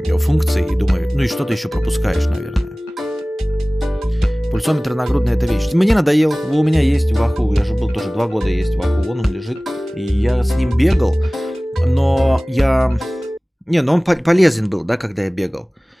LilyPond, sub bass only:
\new Staff \with { instrumentName = "Sub bass" } { \clef bass \time 4/4 \key d \dorian \tempo 4 = 72 d,8. b,,8. r8 a,,8 d,16 r4 r16 | g,,8. a,,8. r8 b,,8 a,,16 r4 r16 | d,8. b,,8. r8 a,,8 d,16 r4 r16 | c,8. d,8. r8 e,8 d,16 r16 c,8 r8 | }